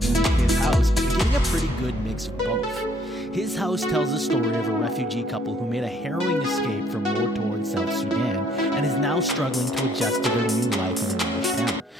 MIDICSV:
0, 0, Header, 1, 9, 480
1, 0, Start_track
1, 0, Key_signature, 3, "minor"
1, 0, Tempo, 476190
1, 1694, Time_signature, 4, 2, 24, 8
1, 11895, End_track
2, 0, Start_track
2, 0, Title_t, "Ambient pad"
2, 0, Program_c, 0, 92
2, 1695, Note_on_c, 0, 61, 65
2, 1870, Note_on_c, 0, 69, 78
2, 2768, Note_on_c, 0, 78, 69
2, 5533, Note_off_c, 0, 69, 0
2, 6032, Note_on_c, 0, 76, 70
2, 6132, Note_on_c, 0, 71, 78
2, 6955, Note_off_c, 0, 78, 0
2, 9837, Note_on_c, 0, 69, 69
2, 9955, Note_on_c, 0, 78, 74
2, 10475, Note_off_c, 0, 76, 0
2, 10921, Note_off_c, 0, 71, 0
2, 11895, Note_off_c, 0, 61, 0
2, 11895, Note_off_c, 0, 69, 0
2, 11895, Note_off_c, 0, 78, 0
2, 11895, End_track
3, 0, Start_track
3, 0, Title_t, "Digital synth lead"
3, 0, Program_c, 1, 84
3, 149, Note_on_c, 1, 64, 89
3, 216, Note_off_c, 1, 64, 0
3, 254, Note_on_c, 1, 64, 74
3, 341, Note_off_c, 1, 64, 0
3, 495, Note_on_c, 1, 64, 92
3, 869, Note_off_c, 1, 64, 0
3, 974, Note_on_c, 1, 64, 88
3, 1060, Note_off_c, 1, 64, 0
3, 1108, Note_on_c, 1, 64, 77
3, 1176, Note_off_c, 1, 64, 0
3, 2412, Note_on_c, 1, 71, 85
3, 2632, Note_off_c, 1, 71, 0
3, 2653, Note_on_c, 1, 69, 83
3, 2740, Note_off_c, 1, 69, 0
3, 2787, Note_on_c, 1, 69, 70
3, 2855, Note_off_c, 1, 69, 0
3, 3852, Note_on_c, 1, 66, 81
3, 3940, Note_off_c, 1, 66, 0
3, 3986, Note_on_c, 1, 66, 73
3, 4055, Note_off_c, 1, 66, 0
3, 4333, Note_on_c, 1, 64, 83
3, 4420, Note_off_c, 1, 64, 0
3, 4467, Note_on_c, 1, 64, 71
3, 4535, Note_off_c, 1, 64, 0
3, 4570, Note_on_c, 1, 64, 86
3, 4947, Note_off_c, 1, 64, 0
3, 6252, Note_on_c, 1, 71, 86
3, 6472, Note_off_c, 1, 71, 0
3, 6494, Note_on_c, 1, 68, 83
3, 6580, Note_off_c, 1, 68, 0
3, 6628, Note_on_c, 1, 68, 73
3, 6695, Note_off_c, 1, 68, 0
3, 7107, Note_on_c, 1, 66, 86
3, 7175, Note_off_c, 1, 66, 0
3, 7210, Note_on_c, 1, 66, 70
3, 7299, Note_off_c, 1, 66, 0
3, 7827, Note_on_c, 1, 64, 84
3, 7895, Note_off_c, 1, 64, 0
3, 7934, Note_on_c, 1, 64, 73
3, 8020, Note_off_c, 1, 64, 0
3, 8173, Note_on_c, 1, 64, 85
3, 8548, Note_off_c, 1, 64, 0
3, 8652, Note_on_c, 1, 64, 87
3, 8739, Note_off_c, 1, 64, 0
3, 8788, Note_on_c, 1, 64, 71
3, 8855, Note_off_c, 1, 64, 0
3, 10092, Note_on_c, 1, 71, 88
3, 10312, Note_off_c, 1, 71, 0
3, 10333, Note_on_c, 1, 69, 86
3, 10420, Note_off_c, 1, 69, 0
3, 10469, Note_on_c, 1, 69, 73
3, 10536, Note_off_c, 1, 69, 0
3, 11532, Note_on_c, 1, 66, 88
3, 11619, Note_off_c, 1, 66, 0
3, 11665, Note_on_c, 1, 66, 73
3, 11734, Note_off_c, 1, 66, 0
3, 11895, End_track
4, 0, Start_track
4, 0, Title_t, "Analog synth pad"
4, 0, Program_c, 2, 89
4, 0, Note_on_c, 2, 56, 83
4, 0, Note_on_c, 2, 59, 76
4, 0, Note_on_c, 2, 66, 76
4, 0, Note_on_c, 2, 71, 90
4, 1655, Note_off_c, 2, 56, 0
4, 1655, Note_off_c, 2, 59, 0
4, 1655, Note_off_c, 2, 71, 0
4, 1675, Note_off_c, 2, 66, 0
4, 1693, Note_on_c, 2, 61, 73
4, 1693, Note_on_c, 2, 73, 85
4, 1694, Note_on_c, 2, 57, 76
4, 1694, Note_on_c, 2, 66, 69
4, 3594, Note_off_c, 2, 73, 0
4, 3613, Note_on_c, 2, 71, 85
4, 5495, Note_off_c, 2, 57, 0
4, 5496, Note_off_c, 2, 66, 0
4, 5536, Note_on_c, 2, 56, 80
4, 5536, Note_on_c, 2, 64, 72
4, 7415, Note_off_c, 2, 71, 0
4, 7455, Note_on_c, 2, 73, 86
4, 9333, Note_off_c, 2, 61, 0
4, 9337, Note_off_c, 2, 56, 0
4, 9337, Note_off_c, 2, 64, 0
4, 9355, Note_off_c, 2, 73, 0
4, 9376, Note_on_c, 2, 61, 74
4, 9376, Note_on_c, 2, 66, 74
4, 9376, Note_on_c, 2, 73, 89
4, 9377, Note_on_c, 2, 57, 80
4, 11276, Note_off_c, 2, 66, 0
4, 11293, Note_on_c, 2, 64, 76
4, 11895, Note_off_c, 2, 57, 0
4, 11895, Note_off_c, 2, 61, 0
4, 11895, Note_off_c, 2, 64, 0
4, 11895, Note_off_c, 2, 73, 0
4, 11895, End_track
5, 0, Start_track
5, 0, Title_t, "Detuned saw bass"
5, 0, Program_c, 3, 39
5, 0, Note_on_c, 3, 28, 97
5, 237, Note_off_c, 3, 28, 0
5, 254, Note_on_c, 3, 40, 96
5, 477, Note_off_c, 3, 40, 0
5, 494, Note_on_c, 3, 28, 94
5, 717, Note_off_c, 3, 28, 0
5, 974, Note_on_c, 3, 28, 95
5, 1328, Note_off_c, 3, 28, 0
5, 1350, Note_on_c, 3, 28, 98
5, 1678, Note_off_c, 3, 28, 0
5, 9374, Note_on_c, 3, 30, 93
5, 9728, Note_off_c, 3, 30, 0
5, 9749, Note_on_c, 3, 30, 90
5, 9968, Note_off_c, 3, 30, 0
5, 9989, Note_on_c, 3, 30, 91
5, 10317, Note_off_c, 3, 30, 0
5, 10813, Note_on_c, 3, 33, 93
5, 11037, Note_off_c, 3, 33, 0
5, 11053, Note_on_c, 3, 33, 95
5, 11407, Note_off_c, 3, 33, 0
5, 11428, Note_on_c, 3, 30, 95
5, 11757, Note_off_c, 3, 30, 0
5, 11774, Note_on_c, 3, 42, 94
5, 11895, Note_off_c, 3, 42, 0
5, 11895, End_track
6, 0, Start_track
6, 0, Title_t, "Impact"
6, 0, Program_c, 4, 103
6, 1694, Note_on_c, 4, 60, 64
6, 3614, Note_off_c, 4, 60, 0
6, 11895, End_track
7, 0, Start_track
7, 0, Title_t, "Riser"
7, 0, Program_c, 5, 103
7, 9373, Note_on_c, 5, 60, 74
7, 11895, Note_off_c, 5, 60, 0
7, 11895, End_track
8, 0, Start_track
8, 0, Title_t, "Swell"
8, 0, Program_c, 6, 103
8, 8414, Note_on_c, 6, 60, 70
8, 9374, Note_off_c, 6, 60, 0
8, 11895, End_track
9, 0, Start_track
9, 0, Title_t, "Drums"
9, 15, Note_on_c, 9, 46, 101
9, 16, Note_on_c, 9, 70, 95
9, 115, Note_off_c, 9, 46, 0
9, 116, Note_off_c, 9, 70, 0
9, 150, Note_on_c, 9, 42, 53
9, 150, Note_on_c, 9, 70, 40
9, 251, Note_off_c, 9, 42, 0
9, 251, Note_off_c, 9, 70, 0
9, 253, Note_on_c, 9, 39, 115
9, 254, Note_on_c, 9, 36, 112
9, 254, Note_on_c, 9, 42, 67
9, 255, Note_on_c, 9, 70, 50
9, 354, Note_off_c, 9, 39, 0
9, 355, Note_off_c, 9, 36, 0
9, 355, Note_off_c, 9, 42, 0
9, 356, Note_off_c, 9, 70, 0
9, 387, Note_on_c, 9, 70, 24
9, 389, Note_on_c, 9, 42, 37
9, 488, Note_off_c, 9, 70, 0
9, 490, Note_off_c, 9, 42, 0
9, 493, Note_on_c, 9, 70, 79
9, 495, Note_on_c, 9, 46, 96
9, 594, Note_off_c, 9, 70, 0
9, 596, Note_off_c, 9, 46, 0
9, 630, Note_on_c, 9, 42, 52
9, 637, Note_on_c, 9, 70, 38
9, 731, Note_off_c, 9, 42, 0
9, 734, Note_on_c, 9, 36, 111
9, 735, Note_on_c, 9, 42, 37
9, 738, Note_off_c, 9, 70, 0
9, 738, Note_on_c, 9, 70, 50
9, 835, Note_off_c, 9, 36, 0
9, 836, Note_off_c, 9, 42, 0
9, 838, Note_off_c, 9, 70, 0
9, 869, Note_on_c, 9, 70, 25
9, 969, Note_off_c, 9, 70, 0
9, 975, Note_on_c, 9, 46, 102
9, 976, Note_on_c, 9, 70, 91
9, 1076, Note_off_c, 9, 46, 0
9, 1077, Note_off_c, 9, 70, 0
9, 1106, Note_on_c, 9, 70, 39
9, 1110, Note_on_c, 9, 42, 54
9, 1206, Note_off_c, 9, 70, 0
9, 1211, Note_off_c, 9, 42, 0
9, 1214, Note_on_c, 9, 36, 111
9, 1215, Note_on_c, 9, 39, 120
9, 1215, Note_on_c, 9, 42, 71
9, 1215, Note_on_c, 9, 70, 52
9, 1315, Note_off_c, 9, 36, 0
9, 1315, Note_off_c, 9, 39, 0
9, 1316, Note_off_c, 9, 42, 0
9, 1316, Note_off_c, 9, 70, 0
9, 1352, Note_on_c, 9, 70, 24
9, 1453, Note_off_c, 9, 70, 0
9, 1454, Note_on_c, 9, 70, 87
9, 1455, Note_on_c, 9, 46, 102
9, 1555, Note_off_c, 9, 70, 0
9, 1556, Note_off_c, 9, 46, 0
9, 1591, Note_on_c, 9, 42, 52
9, 1595, Note_on_c, 9, 70, 37
9, 1691, Note_off_c, 9, 42, 0
9, 1695, Note_off_c, 9, 70, 0
9, 9373, Note_on_c, 9, 39, 46
9, 9373, Note_on_c, 9, 42, 65
9, 9474, Note_off_c, 9, 39, 0
9, 9474, Note_off_c, 9, 42, 0
9, 9613, Note_on_c, 9, 46, 97
9, 9714, Note_off_c, 9, 46, 0
9, 9748, Note_on_c, 9, 42, 49
9, 9849, Note_off_c, 9, 42, 0
9, 9854, Note_on_c, 9, 39, 47
9, 9854, Note_on_c, 9, 42, 64
9, 9954, Note_off_c, 9, 39, 0
9, 9954, Note_off_c, 9, 42, 0
9, 10093, Note_on_c, 9, 46, 94
9, 10193, Note_off_c, 9, 46, 0
9, 10228, Note_on_c, 9, 42, 49
9, 10329, Note_off_c, 9, 42, 0
9, 10333, Note_on_c, 9, 39, 49
9, 10333, Note_on_c, 9, 42, 36
9, 10434, Note_off_c, 9, 39, 0
9, 10434, Note_off_c, 9, 42, 0
9, 10572, Note_on_c, 9, 46, 100
9, 10673, Note_off_c, 9, 46, 0
9, 10708, Note_on_c, 9, 42, 53
9, 10809, Note_off_c, 9, 42, 0
9, 10813, Note_on_c, 9, 39, 54
9, 10813, Note_on_c, 9, 42, 64
9, 10914, Note_off_c, 9, 39, 0
9, 10914, Note_off_c, 9, 42, 0
9, 11052, Note_on_c, 9, 46, 99
9, 11153, Note_off_c, 9, 46, 0
9, 11187, Note_on_c, 9, 42, 50
9, 11288, Note_off_c, 9, 42, 0
9, 11293, Note_on_c, 9, 39, 56
9, 11293, Note_on_c, 9, 42, 64
9, 11393, Note_off_c, 9, 39, 0
9, 11393, Note_off_c, 9, 42, 0
9, 11533, Note_on_c, 9, 46, 105
9, 11634, Note_off_c, 9, 46, 0
9, 11668, Note_on_c, 9, 42, 50
9, 11769, Note_off_c, 9, 42, 0
9, 11773, Note_on_c, 9, 39, 58
9, 11773, Note_on_c, 9, 42, 61
9, 11874, Note_off_c, 9, 39, 0
9, 11874, Note_off_c, 9, 42, 0
9, 11895, End_track
0, 0, End_of_file